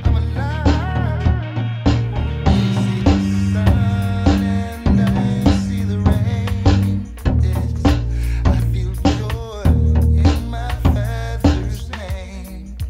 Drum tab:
CC |--------|x-------|--------|--------|
SD |--o---o-|--o---o-|--o---o-|--o---o-|
FT |oooooooo|oo--o---|oo--o---|oo--o---|
BD |o-o-o-o-|o-o-o-o-|o-o-o-o-|o-o-o-o-|

CC |--------|
SD |--o---o-|
FT |oo--o---|
BD |o-o-o-o-|